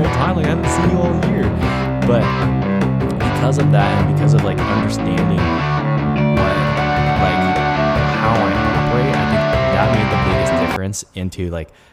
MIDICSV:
0, 0, Header, 1, 6, 480
1, 0, Start_track
1, 0, Tempo, 395257
1, 51, Time_signature, 4, 2, 24, 8
1, 13071, End_track
2, 0, Start_track
2, 0, Title_t, "Overdriven electric guitar"
2, 0, Program_c, 0, 29
2, 7492, Note_on_c, 0, 74, 91
2, 8204, Note_off_c, 0, 74, 0
2, 8208, Note_on_c, 0, 78, 101
2, 8688, Note_off_c, 0, 78, 0
2, 8702, Note_on_c, 0, 78, 100
2, 9372, Note_off_c, 0, 78, 0
2, 9417, Note_on_c, 0, 76, 90
2, 9661, Note_off_c, 0, 76, 0
2, 9661, Note_on_c, 0, 74, 84
2, 10140, Note_off_c, 0, 74, 0
2, 11329, Note_on_c, 0, 76, 102
2, 12066, Note_off_c, 0, 76, 0
2, 12071, Note_on_c, 0, 79, 112
2, 12523, Note_off_c, 0, 79, 0
2, 12528, Note_on_c, 0, 76, 91
2, 12885, Note_off_c, 0, 76, 0
2, 12890, Note_on_c, 0, 79, 100
2, 13026, Note_off_c, 0, 79, 0
2, 13026, Note_on_c, 0, 78, 109
2, 13071, Note_off_c, 0, 78, 0
2, 13071, End_track
3, 0, Start_track
3, 0, Title_t, "Overdriven electric guitar"
3, 0, Program_c, 1, 29
3, 44, Note_on_c, 1, 52, 86
3, 48, Note_on_c, 1, 55, 86
3, 59, Note_on_c, 1, 59, 92
3, 262, Note_off_c, 1, 52, 0
3, 268, Note_off_c, 1, 55, 0
3, 276, Note_on_c, 1, 52, 71
3, 281, Note_off_c, 1, 59, 0
3, 283, Note_on_c, 1, 55, 88
3, 500, Note_off_c, 1, 52, 0
3, 503, Note_off_c, 1, 55, 0
3, 532, Note_on_c, 1, 52, 72
3, 540, Note_on_c, 1, 55, 79
3, 748, Note_off_c, 1, 52, 0
3, 753, Note_off_c, 1, 55, 0
3, 770, Note_on_c, 1, 52, 90
3, 771, Note_on_c, 1, 59, 93
3, 775, Note_on_c, 1, 55, 93
3, 998, Note_off_c, 1, 52, 0
3, 998, Note_off_c, 1, 59, 0
3, 1000, Note_off_c, 1, 55, 0
3, 1019, Note_on_c, 1, 52, 78
3, 1026, Note_on_c, 1, 55, 91
3, 1233, Note_off_c, 1, 52, 0
3, 1236, Note_off_c, 1, 55, 0
3, 1271, Note_on_c, 1, 52, 72
3, 1278, Note_on_c, 1, 55, 74
3, 1479, Note_off_c, 1, 52, 0
3, 1482, Note_off_c, 1, 55, 0
3, 1508, Note_on_c, 1, 52, 77
3, 1516, Note_on_c, 1, 55, 84
3, 1718, Note_off_c, 1, 52, 0
3, 1721, Note_off_c, 1, 55, 0
3, 1759, Note_on_c, 1, 52, 76
3, 1763, Note_on_c, 1, 55, 80
3, 1963, Note_off_c, 1, 52, 0
3, 1965, Note_off_c, 1, 55, 0
3, 1990, Note_on_c, 1, 48, 79
3, 2000, Note_on_c, 1, 55, 96
3, 2000, Note_on_c, 1, 60, 88
3, 2209, Note_off_c, 1, 48, 0
3, 2214, Note_off_c, 1, 55, 0
3, 2214, Note_off_c, 1, 60, 0
3, 2225, Note_on_c, 1, 48, 76
3, 2228, Note_on_c, 1, 55, 89
3, 2437, Note_off_c, 1, 48, 0
3, 2438, Note_off_c, 1, 55, 0
3, 2466, Note_on_c, 1, 48, 73
3, 2468, Note_on_c, 1, 55, 81
3, 2678, Note_off_c, 1, 48, 0
3, 2678, Note_off_c, 1, 55, 0
3, 2702, Note_on_c, 1, 48, 87
3, 2704, Note_on_c, 1, 55, 96
3, 2713, Note_on_c, 1, 60, 100
3, 2925, Note_off_c, 1, 48, 0
3, 2926, Note_off_c, 1, 55, 0
3, 2931, Note_off_c, 1, 60, 0
3, 2951, Note_on_c, 1, 48, 82
3, 2954, Note_on_c, 1, 55, 86
3, 3160, Note_off_c, 1, 48, 0
3, 3162, Note_off_c, 1, 55, 0
3, 3179, Note_on_c, 1, 48, 71
3, 3185, Note_on_c, 1, 55, 76
3, 3395, Note_off_c, 1, 48, 0
3, 3398, Note_off_c, 1, 55, 0
3, 3409, Note_on_c, 1, 48, 80
3, 3416, Note_on_c, 1, 55, 86
3, 3626, Note_off_c, 1, 48, 0
3, 3633, Note_off_c, 1, 55, 0
3, 3641, Note_on_c, 1, 48, 76
3, 3648, Note_on_c, 1, 55, 79
3, 3866, Note_off_c, 1, 48, 0
3, 3869, Note_off_c, 1, 55, 0
3, 3895, Note_on_c, 1, 43, 83
3, 3902, Note_on_c, 1, 50, 101
3, 3906, Note_on_c, 1, 55, 94
3, 4121, Note_off_c, 1, 50, 0
3, 4123, Note_off_c, 1, 43, 0
3, 4128, Note_off_c, 1, 55, 0
3, 4136, Note_on_c, 1, 43, 75
3, 4136, Note_on_c, 1, 50, 86
3, 4354, Note_off_c, 1, 43, 0
3, 4354, Note_off_c, 1, 50, 0
3, 4374, Note_on_c, 1, 43, 66
3, 4379, Note_on_c, 1, 50, 84
3, 4581, Note_off_c, 1, 43, 0
3, 4590, Note_off_c, 1, 50, 0
3, 4596, Note_on_c, 1, 43, 94
3, 4605, Note_on_c, 1, 50, 92
3, 4609, Note_on_c, 1, 55, 99
3, 4832, Note_off_c, 1, 50, 0
3, 4833, Note_off_c, 1, 43, 0
3, 4840, Note_off_c, 1, 55, 0
3, 4845, Note_on_c, 1, 43, 86
3, 4846, Note_on_c, 1, 50, 90
3, 5069, Note_off_c, 1, 43, 0
3, 5069, Note_off_c, 1, 50, 0
3, 5094, Note_on_c, 1, 43, 73
3, 5098, Note_on_c, 1, 50, 85
3, 5313, Note_off_c, 1, 43, 0
3, 5315, Note_off_c, 1, 50, 0
3, 5343, Note_on_c, 1, 43, 81
3, 5349, Note_on_c, 1, 50, 82
3, 5557, Note_off_c, 1, 43, 0
3, 5561, Note_off_c, 1, 50, 0
3, 5589, Note_on_c, 1, 45, 84
3, 5592, Note_on_c, 1, 52, 103
3, 5602, Note_on_c, 1, 57, 99
3, 5807, Note_off_c, 1, 45, 0
3, 5812, Note_off_c, 1, 52, 0
3, 5816, Note_off_c, 1, 57, 0
3, 5822, Note_on_c, 1, 45, 77
3, 5826, Note_on_c, 1, 52, 75
3, 6037, Note_off_c, 1, 45, 0
3, 6039, Note_off_c, 1, 52, 0
3, 6063, Note_on_c, 1, 45, 71
3, 6074, Note_on_c, 1, 52, 78
3, 6278, Note_off_c, 1, 45, 0
3, 6283, Note_off_c, 1, 52, 0
3, 6304, Note_on_c, 1, 45, 73
3, 6308, Note_on_c, 1, 52, 85
3, 6518, Note_off_c, 1, 45, 0
3, 6520, Note_off_c, 1, 52, 0
3, 6533, Note_on_c, 1, 45, 88
3, 6539, Note_on_c, 1, 52, 93
3, 6545, Note_on_c, 1, 57, 106
3, 6758, Note_off_c, 1, 57, 0
3, 6763, Note_off_c, 1, 45, 0
3, 6765, Note_off_c, 1, 52, 0
3, 6772, Note_on_c, 1, 50, 97
3, 6773, Note_on_c, 1, 57, 91
3, 6782, Note_on_c, 1, 62, 98
3, 6999, Note_off_c, 1, 50, 0
3, 7002, Note_off_c, 1, 57, 0
3, 7007, Note_off_c, 1, 62, 0
3, 7014, Note_on_c, 1, 50, 74
3, 7018, Note_on_c, 1, 57, 75
3, 7233, Note_off_c, 1, 50, 0
3, 7235, Note_off_c, 1, 57, 0
3, 7257, Note_on_c, 1, 50, 82
3, 7263, Note_on_c, 1, 57, 81
3, 7475, Note_off_c, 1, 50, 0
3, 7478, Note_off_c, 1, 57, 0
3, 7500, Note_on_c, 1, 50, 78
3, 7505, Note_on_c, 1, 57, 74
3, 7716, Note_off_c, 1, 50, 0
3, 7719, Note_off_c, 1, 57, 0
3, 7731, Note_on_c, 1, 50, 93
3, 7732, Note_on_c, 1, 54, 89
3, 7738, Note_on_c, 1, 57, 103
3, 7746, Note_on_c, 1, 62, 96
3, 8213, Note_off_c, 1, 50, 0
3, 8214, Note_off_c, 1, 57, 0
3, 8218, Note_on_c, 1, 50, 86
3, 8219, Note_off_c, 1, 54, 0
3, 8219, Note_on_c, 1, 57, 92
3, 8221, Note_off_c, 1, 62, 0
3, 8223, Note_on_c, 1, 54, 82
3, 8225, Note_on_c, 1, 62, 80
3, 8445, Note_off_c, 1, 50, 0
3, 8450, Note_on_c, 1, 50, 82
3, 8457, Note_off_c, 1, 54, 0
3, 8459, Note_off_c, 1, 57, 0
3, 8462, Note_on_c, 1, 54, 80
3, 8464, Note_off_c, 1, 62, 0
3, 8464, Note_on_c, 1, 57, 83
3, 8469, Note_on_c, 1, 62, 92
3, 8689, Note_off_c, 1, 50, 0
3, 8692, Note_off_c, 1, 54, 0
3, 8697, Note_off_c, 1, 57, 0
3, 8700, Note_off_c, 1, 62, 0
3, 8703, Note_on_c, 1, 50, 102
3, 8707, Note_on_c, 1, 54, 100
3, 8711, Note_on_c, 1, 57, 104
3, 8715, Note_on_c, 1, 62, 112
3, 9158, Note_off_c, 1, 50, 0
3, 9164, Note_off_c, 1, 54, 0
3, 9173, Note_off_c, 1, 57, 0
3, 9173, Note_on_c, 1, 50, 90
3, 9175, Note_off_c, 1, 62, 0
3, 9179, Note_on_c, 1, 54, 85
3, 9187, Note_on_c, 1, 57, 91
3, 9189, Note_on_c, 1, 62, 91
3, 9399, Note_off_c, 1, 50, 0
3, 9403, Note_off_c, 1, 54, 0
3, 9406, Note_off_c, 1, 57, 0
3, 9410, Note_off_c, 1, 62, 0
3, 9414, Note_on_c, 1, 50, 88
3, 9418, Note_on_c, 1, 54, 90
3, 9421, Note_on_c, 1, 57, 88
3, 9425, Note_on_c, 1, 62, 96
3, 9647, Note_off_c, 1, 50, 0
3, 9649, Note_off_c, 1, 54, 0
3, 9656, Note_off_c, 1, 62, 0
3, 9659, Note_off_c, 1, 57, 0
3, 9662, Note_on_c, 1, 50, 98
3, 9663, Note_on_c, 1, 54, 99
3, 9670, Note_on_c, 1, 62, 100
3, 9673, Note_on_c, 1, 57, 99
3, 10127, Note_off_c, 1, 50, 0
3, 10135, Note_off_c, 1, 54, 0
3, 10136, Note_off_c, 1, 57, 0
3, 10141, Note_on_c, 1, 50, 88
3, 10143, Note_off_c, 1, 62, 0
3, 10150, Note_on_c, 1, 54, 80
3, 10151, Note_on_c, 1, 57, 94
3, 10158, Note_on_c, 1, 62, 86
3, 10380, Note_off_c, 1, 50, 0
3, 10382, Note_off_c, 1, 54, 0
3, 10388, Note_off_c, 1, 62, 0
3, 10389, Note_off_c, 1, 57, 0
3, 10395, Note_on_c, 1, 50, 85
3, 10397, Note_on_c, 1, 54, 79
3, 10403, Note_on_c, 1, 57, 91
3, 10403, Note_on_c, 1, 62, 97
3, 10616, Note_off_c, 1, 50, 0
3, 10623, Note_off_c, 1, 54, 0
3, 10630, Note_off_c, 1, 57, 0
3, 10630, Note_off_c, 1, 62, 0
3, 10630, Note_on_c, 1, 50, 92
3, 10638, Note_on_c, 1, 54, 101
3, 10644, Note_on_c, 1, 57, 106
3, 10644, Note_on_c, 1, 62, 112
3, 11087, Note_off_c, 1, 50, 0
3, 11092, Note_off_c, 1, 54, 0
3, 11093, Note_off_c, 1, 57, 0
3, 11102, Note_on_c, 1, 50, 91
3, 11106, Note_off_c, 1, 62, 0
3, 11107, Note_on_c, 1, 54, 93
3, 11108, Note_on_c, 1, 57, 89
3, 11121, Note_on_c, 1, 62, 97
3, 11313, Note_off_c, 1, 50, 0
3, 11320, Note_off_c, 1, 57, 0
3, 11323, Note_off_c, 1, 54, 0
3, 11327, Note_on_c, 1, 50, 92
3, 11331, Note_off_c, 1, 62, 0
3, 11335, Note_on_c, 1, 57, 85
3, 11338, Note_on_c, 1, 54, 87
3, 11345, Note_on_c, 1, 62, 97
3, 11557, Note_off_c, 1, 50, 0
3, 11561, Note_off_c, 1, 57, 0
3, 11563, Note_off_c, 1, 54, 0
3, 11565, Note_on_c, 1, 48, 90
3, 11566, Note_off_c, 1, 62, 0
3, 11575, Note_on_c, 1, 55, 97
3, 11577, Note_on_c, 1, 60, 95
3, 11584, Note_on_c, 1, 64, 106
3, 12031, Note_off_c, 1, 48, 0
3, 12031, Note_off_c, 1, 60, 0
3, 12034, Note_off_c, 1, 55, 0
3, 12044, Note_off_c, 1, 64, 0
3, 12045, Note_on_c, 1, 60, 91
3, 12046, Note_on_c, 1, 48, 76
3, 12048, Note_on_c, 1, 55, 91
3, 12059, Note_on_c, 1, 64, 91
3, 12263, Note_off_c, 1, 48, 0
3, 12265, Note_off_c, 1, 55, 0
3, 12268, Note_off_c, 1, 60, 0
3, 12272, Note_off_c, 1, 64, 0
3, 12277, Note_on_c, 1, 48, 87
3, 12279, Note_on_c, 1, 55, 91
3, 12282, Note_on_c, 1, 60, 100
3, 12286, Note_on_c, 1, 64, 102
3, 12491, Note_off_c, 1, 48, 0
3, 12501, Note_off_c, 1, 60, 0
3, 12503, Note_off_c, 1, 55, 0
3, 12504, Note_off_c, 1, 64, 0
3, 12506, Note_on_c, 1, 48, 103
3, 12516, Note_on_c, 1, 60, 104
3, 12517, Note_on_c, 1, 55, 95
3, 12519, Note_on_c, 1, 64, 104
3, 12981, Note_off_c, 1, 48, 0
3, 12991, Note_off_c, 1, 55, 0
3, 12992, Note_off_c, 1, 60, 0
3, 12996, Note_on_c, 1, 48, 88
3, 12998, Note_off_c, 1, 64, 0
3, 13006, Note_on_c, 1, 55, 96
3, 13007, Note_on_c, 1, 60, 86
3, 13013, Note_on_c, 1, 64, 100
3, 13071, Note_off_c, 1, 48, 0
3, 13071, Note_off_c, 1, 55, 0
3, 13071, Note_off_c, 1, 60, 0
3, 13071, Note_off_c, 1, 64, 0
3, 13071, End_track
4, 0, Start_track
4, 0, Title_t, "Overdriven electric guitar"
4, 0, Program_c, 2, 29
4, 58, Note_on_c, 2, 40, 89
4, 66, Note_on_c, 2, 47, 94
4, 274, Note_off_c, 2, 40, 0
4, 277, Note_off_c, 2, 47, 0
4, 289, Note_on_c, 2, 40, 70
4, 291, Note_on_c, 2, 47, 75
4, 507, Note_off_c, 2, 40, 0
4, 508, Note_off_c, 2, 47, 0
4, 530, Note_on_c, 2, 40, 70
4, 534, Note_on_c, 2, 47, 77
4, 748, Note_off_c, 2, 40, 0
4, 749, Note_off_c, 2, 47, 0
4, 772, Note_on_c, 2, 47, 87
4, 774, Note_on_c, 2, 40, 86
4, 998, Note_off_c, 2, 47, 0
4, 999, Note_off_c, 2, 40, 0
4, 1032, Note_on_c, 2, 47, 80
4, 1037, Note_on_c, 2, 40, 71
4, 1239, Note_off_c, 2, 47, 0
4, 1241, Note_off_c, 2, 40, 0
4, 1260, Note_on_c, 2, 40, 74
4, 1271, Note_on_c, 2, 47, 82
4, 1473, Note_off_c, 2, 40, 0
4, 1479, Note_off_c, 2, 47, 0
4, 1503, Note_on_c, 2, 40, 79
4, 1509, Note_on_c, 2, 47, 91
4, 1715, Note_off_c, 2, 40, 0
4, 1718, Note_off_c, 2, 47, 0
4, 1740, Note_on_c, 2, 40, 71
4, 1747, Note_on_c, 2, 47, 69
4, 1948, Note_off_c, 2, 47, 0
4, 1954, Note_off_c, 2, 40, 0
4, 13071, End_track
5, 0, Start_track
5, 0, Title_t, "Picked electric bass"
5, 0, Program_c, 3, 34
5, 53, Note_on_c, 3, 28, 88
5, 268, Note_off_c, 3, 28, 0
5, 301, Note_on_c, 3, 28, 87
5, 513, Note_off_c, 3, 28, 0
5, 539, Note_on_c, 3, 28, 91
5, 969, Note_off_c, 3, 28, 0
5, 1009, Note_on_c, 3, 28, 93
5, 1443, Note_off_c, 3, 28, 0
5, 1502, Note_on_c, 3, 35, 90
5, 1714, Note_off_c, 3, 35, 0
5, 1737, Note_on_c, 3, 28, 87
5, 1952, Note_off_c, 3, 28, 0
5, 1972, Note_on_c, 3, 36, 89
5, 2406, Note_off_c, 3, 36, 0
5, 2452, Note_on_c, 3, 36, 89
5, 2670, Note_off_c, 3, 36, 0
5, 2697, Note_on_c, 3, 36, 90
5, 2913, Note_off_c, 3, 36, 0
5, 2936, Note_on_c, 3, 36, 95
5, 3153, Note_off_c, 3, 36, 0
5, 3182, Note_on_c, 3, 43, 89
5, 3396, Note_off_c, 3, 43, 0
5, 3404, Note_on_c, 3, 36, 88
5, 3626, Note_off_c, 3, 36, 0
5, 3652, Note_on_c, 3, 33, 89
5, 3871, Note_off_c, 3, 33, 0
5, 3888, Note_on_c, 3, 31, 91
5, 4109, Note_off_c, 3, 31, 0
5, 4120, Note_on_c, 3, 31, 91
5, 4345, Note_off_c, 3, 31, 0
5, 4355, Note_on_c, 3, 31, 94
5, 4798, Note_off_c, 3, 31, 0
5, 4852, Note_on_c, 3, 31, 89
5, 5287, Note_off_c, 3, 31, 0
5, 5327, Note_on_c, 3, 32, 89
5, 5549, Note_off_c, 3, 32, 0
5, 5571, Note_on_c, 3, 33, 87
5, 5791, Note_off_c, 3, 33, 0
5, 5809, Note_on_c, 3, 33, 92
5, 6246, Note_off_c, 3, 33, 0
5, 6292, Note_on_c, 3, 33, 88
5, 6511, Note_off_c, 3, 33, 0
5, 6527, Note_on_c, 3, 40, 91
5, 6749, Note_off_c, 3, 40, 0
5, 6790, Note_on_c, 3, 38, 95
5, 7002, Note_off_c, 3, 38, 0
5, 7022, Note_on_c, 3, 45, 87
5, 7237, Note_off_c, 3, 45, 0
5, 7250, Note_on_c, 3, 38, 86
5, 7471, Note_off_c, 3, 38, 0
5, 7486, Note_on_c, 3, 38, 87
5, 7708, Note_off_c, 3, 38, 0
5, 7731, Note_on_c, 3, 38, 90
5, 7891, Note_off_c, 3, 38, 0
5, 7972, Note_on_c, 3, 38, 89
5, 8131, Note_off_c, 3, 38, 0
5, 8207, Note_on_c, 3, 38, 90
5, 8368, Note_off_c, 3, 38, 0
5, 8453, Note_on_c, 3, 38, 90
5, 8612, Note_off_c, 3, 38, 0
5, 8697, Note_on_c, 3, 38, 95
5, 8855, Note_off_c, 3, 38, 0
5, 8933, Note_on_c, 3, 42, 91
5, 9092, Note_off_c, 3, 42, 0
5, 9173, Note_on_c, 3, 38, 92
5, 9332, Note_off_c, 3, 38, 0
5, 9422, Note_on_c, 3, 38, 91
5, 9578, Note_off_c, 3, 38, 0
5, 9655, Note_on_c, 3, 38, 95
5, 9813, Note_off_c, 3, 38, 0
5, 9885, Note_on_c, 3, 45, 92
5, 10047, Note_off_c, 3, 45, 0
5, 10131, Note_on_c, 3, 43, 95
5, 10290, Note_off_c, 3, 43, 0
5, 10382, Note_on_c, 3, 45, 96
5, 10538, Note_off_c, 3, 45, 0
5, 10613, Note_on_c, 3, 38, 92
5, 10771, Note_off_c, 3, 38, 0
5, 10839, Note_on_c, 3, 38, 88
5, 11002, Note_off_c, 3, 38, 0
5, 11067, Note_on_c, 3, 38, 92
5, 11390, Note_off_c, 3, 38, 0
5, 11568, Note_on_c, 3, 36, 92
5, 11727, Note_off_c, 3, 36, 0
5, 11793, Note_on_c, 3, 36, 91
5, 11957, Note_off_c, 3, 36, 0
5, 12046, Note_on_c, 3, 36, 94
5, 12206, Note_off_c, 3, 36, 0
5, 12295, Note_on_c, 3, 36, 94
5, 12452, Note_off_c, 3, 36, 0
5, 12528, Note_on_c, 3, 36, 99
5, 12687, Note_off_c, 3, 36, 0
5, 12764, Note_on_c, 3, 40, 93
5, 12924, Note_off_c, 3, 40, 0
5, 13016, Note_on_c, 3, 33, 86
5, 13071, Note_off_c, 3, 33, 0
5, 13071, End_track
6, 0, Start_track
6, 0, Title_t, "Cajon"
6, 53, Note_on_c, 9, 36, 112
6, 174, Note_off_c, 9, 36, 0
6, 535, Note_on_c, 9, 38, 112
6, 657, Note_off_c, 9, 38, 0
6, 771, Note_on_c, 9, 36, 85
6, 892, Note_off_c, 9, 36, 0
6, 1014, Note_on_c, 9, 36, 112
6, 1136, Note_off_c, 9, 36, 0
6, 1490, Note_on_c, 9, 38, 114
6, 1611, Note_off_c, 9, 38, 0
6, 1736, Note_on_c, 9, 36, 93
6, 1857, Note_off_c, 9, 36, 0
6, 1977, Note_on_c, 9, 36, 114
6, 2098, Note_off_c, 9, 36, 0
6, 2455, Note_on_c, 9, 38, 108
6, 2577, Note_off_c, 9, 38, 0
6, 2698, Note_on_c, 9, 36, 92
6, 2820, Note_off_c, 9, 36, 0
6, 2938, Note_on_c, 9, 36, 118
6, 3059, Note_off_c, 9, 36, 0
6, 3417, Note_on_c, 9, 38, 119
6, 3538, Note_off_c, 9, 38, 0
6, 3655, Note_on_c, 9, 36, 86
6, 3776, Note_off_c, 9, 36, 0
6, 3891, Note_on_c, 9, 36, 114
6, 4012, Note_off_c, 9, 36, 0
6, 4366, Note_on_c, 9, 38, 107
6, 4488, Note_off_c, 9, 38, 0
6, 4613, Note_on_c, 9, 36, 83
6, 4734, Note_off_c, 9, 36, 0
6, 4853, Note_on_c, 9, 36, 113
6, 4974, Note_off_c, 9, 36, 0
6, 5326, Note_on_c, 9, 38, 120
6, 5447, Note_off_c, 9, 38, 0
6, 5572, Note_on_c, 9, 36, 114
6, 5694, Note_off_c, 9, 36, 0
6, 6286, Note_on_c, 9, 38, 117
6, 6407, Note_off_c, 9, 38, 0
6, 6531, Note_on_c, 9, 36, 88
6, 6652, Note_off_c, 9, 36, 0
6, 7736, Note_on_c, 9, 36, 113
6, 7857, Note_off_c, 9, 36, 0
6, 8099, Note_on_c, 9, 36, 82
6, 8221, Note_off_c, 9, 36, 0
6, 8225, Note_on_c, 9, 38, 112
6, 8347, Note_off_c, 9, 38, 0
6, 8458, Note_on_c, 9, 36, 90
6, 8579, Note_off_c, 9, 36, 0
6, 8579, Note_on_c, 9, 36, 87
6, 8696, Note_off_c, 9, 36, 0
6, 8696, Note_on_c, 9, 36, 96
6, 8818, Note_off_c, 9, 36, 0
6, 9179, Note_on_c, 9, 38, 117
6, 9300, Note_off_c, 9, 38, 0
6, 9661, Note_on_c, 9, 36, 117
6, 9782, Note_off_c, 9, 36, 0
6, 10020, Note_on_c, 9, 36, 80
6, 10141, Note_off_c, 9, 36, 0
6, 10144, Note_on_c, 9, 38, 113
6, 10266, Note_off_c, 9, 38, 0
6, 10380, Note_on_c, 9, 36, 89
6, 10500, Note_off_c, 9, 36, 0
6, 10500, Note_on_c, 9, 36, 82
6, 10621, Note_off_c, 9, 36, 0
6, 10622, Note_on_c, 9, 36, 101
6, 10743, Note_off_c, 9, 36, 0
6, 11095, Note_on_c, 9, 38, 115
6, 11217, Note_off_c, 9, 38, 0
6, 11574, Note_on_c, 9, 36, 113
6, 11696, Note_off_c, 9, 36, 0
6, 11936, Note_on_c, 9, 36, 87
6, 12057, Note_off_c, 9, 36, 0
6, 12066, Note_on_c, 9, 38, 113
6, 12187, Note_off_c, 9, 38, 0
6, 12293, Note_on_c, 9, 36, 87
6, 12414, Note_off_c, 9, 36, 0
6, 12414, Note_on_c, 9, 36, 83
6, 12533, Note_off_c, 9, 36, 0
6, 12533, Note_on_c, 9, 36, 99
6, 12654, Note_off_c, 9, 36, 0
6, 13006, Note_on_c, 9, 38, 121
6, 13071, Note_off_c, 9, 38, 0
6, 13071, End_track
0, 0, End_of_file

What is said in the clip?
whole time? Like I haven't seen you all year. But because of that and because of like understanding what like how I operate, I think that made the biggest difference into like